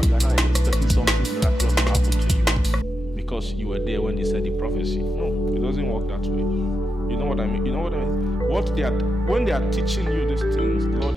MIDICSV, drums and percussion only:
0, 0, Header, 1, 2, 480
1, 0, Start_track
1, 0, Key_signature, 1, "minor"
1, 0, Tempo, 348837
1, 43, Time_signature, 4, 2, 24, 8
1, 15338, End_track
2, 0, Start_track
2, 0, Title_t, "Drums"
2, 40, Note_on_c, 9, 36, 113
2, 40, Note_on_c, 9, 42, 84
2, 178, Note_off_c, 9, 36, 0
2, 178, Note_off_c, 9, 42, 0
2, 280, Note_on_c, 9, 42, 94
2, 280, Note_on_c, 9, 82, 63
2, 407, Note_off_c, 9, 82, 0
2, 407, Note_on_c, 9, 82, 30
2, 418, Note_off_c, 9, 42, 0
2, 520, Note_on_c, 9, 38, 107
2, 520, Note_on_c, 9, 42, 80
2, 545, Note_off_c, 9, 82, 0
2, 658, Note_off_c, 9, 38, 0
2, 658, Note_off_c, 9, 42, 0
2, 761, Note_on_c, 9, 37, 50
2, 761, Note_on_c, 9, 42, 98
2, 761, Note_on_c, 9, 82, 66
2, 887, Note_off_c, 9, 82, 0
2, 887, Note_on_c, 9, 82, 30
2, 898, Note_off_c, 9, 37, 0
2, 898, Note_off_c, 9, 42, 0
2, 1000, Note_on_c, 9, 37, 48
2, 1000, Note_on_c, 9, 42, 82
2, 1025, Note_off_c, 9, 82, 0
2, 1126, Note_on_c, 9, 82, 30
2, 1137, Note_off_c, 9, 37, 0
2, 1137, Note_off_c, 9, 42, 0
2, 1239, Note_off_c, 9, 82, 0
2, 1239, Note_on_c, 9, 42, 92
2, 1239, Note_on_c, 9, 82, 61
2, 1241, Note_on_c, 9, 36, 103
2, 1377, Note_off_c, 9, 42, 0
2, 1377, Note_off_c, 9, 82, 0
2, 1378, Note_off_c, 9, 36, 0
2, 1479, Note_on_c, 9, 38, 117
2, 1479, Note_on_c, 9, 42, 84
2, 1616, Note_off_c, 9, 38, 0
2, 1616, Note_off_c, 9, 42, 0
2, 1719, Note_on_c, 9, 46, 77
2, 1719, Note_on_c, 9, 82, 61
2, 1857, Note_off_c, 9, 46, 0
2, 1857, Note_off_c, 9, 82, 0
2, 1959, Note_on_c, 9, 42, 82
2, 1961, Note_on_c, 9, 36, 116
2, 2096, Note_off_c, 9, 42, 0
2, 2099, Note_off_c, 9, 36, 0
2, 2201, Note_on_c, 9, 37, 33
2, 2201, Note_on_c, 9, 42, 98
2, 2201, Note_on_c, 9, 82, 65
2, 2328, Note_off_c, 9, 82, 0
2, 2328, Note_on_c, 9, 82, 30
2, 2338, Note_off_c, 9, 37, 0
2, 2338, Note_off_c, 9, 42, 0
2, 2440, Note_on_c, 9, 38, 112
2, 2440, Note_on_c, 9, 42, 82
2, 2465, Note_off_c, 9, 82, 0
2, 2568, Note_off_c, 9, 38, 0
2, 2568, Note_on_c, 9, 37, 35
2, 2568, Note_on_c, 9, 38, 38
2, 2578, Note_off_c, 9, 42, 0
2, 2680, Note_on_c, 9, 42, 98
2, 2680, Note_on_c, 9, 82, 61
2, 2681, Note_on_c, 9, 36, 60
2, 2705, Note_off_c, 9, 37, 0
2, 2705, Note_off_c, 9, 38, 0
2, 2807, Note_off_c, 9, 82, 0
2, 2807, Note_on_c, 9, 82, 28
2, 2818, Note_off_c, 9, 42, 0
2, 2819, Note_off_c, 9, 36, 0
2, 2919, Note_on_c, 9, 42, 87
2, 2945, Note_off_c, 9, 82, 0
2, 3047, Note_on_c, 9, 82, 28
2, 3057, Note_off_c, 9, 42, 0
2, 3160, Note_off_c, 9, 82, 0
2, 3160, Note_on_c, 9, 42, 94
2, 3160, Note_on_c, 9, 82, 62
2, 3161, Note_on_c, 9, 36, 109
2, 3297, Note_off_c, 9, 42, 0
2, 3297, Note_off_c, 9, 82, 0
2, 3299, Note_off_c, 9, 36, 0
2, 3400, Note_on_c, 9, 38, 119
2, 3400, Note_on_c, 9, 42, 83
2, 3528, Note_on_c, 9, 36, 60
2, 3538, Note_off_c, 9, 38, 0
2, 3538, Note_off_c, 9, 42, 0
2, 3641, Note_on_c, 9, 46, 75
2, 3641, Note_on_c, 9, 82, 61
2, 3666, Note_off_c, 9, 36, 0
2, 3767, Note_on_c, 9, 37, 61
2, 3778, Note_off_c, 9, 46, 0
2, 3778, Note_off_c, 9, 82, 0
2, 3905, Note_off_c, 9, 37, 0
2, 5562, Note_on_c, 9, 46, 68
2, 5700, Note_off_c, 9, 46, 0
2, 7481, Note_on_c, 9, 46, 69
2, 7619, Note_off_c, 9, 46, 0
2, 9401, Note_on_c, 9, 46, 75
2, 9539, Note_off_c, 9, 46, 0
2, 11320, Note_on_c, 9, 46, 79
2, 11458, Note_off_c, 9, 46, 0
2, 13241, Note_on_c, 9, 46, 75
2, 13378, Note_off_c, 9, 46, 0
2, 15161, Note_on_c, 9, 46, 76
2, 15298, Note_off_c, 9, 46, 0
2, 15338, End_track
0, 0, End_of_file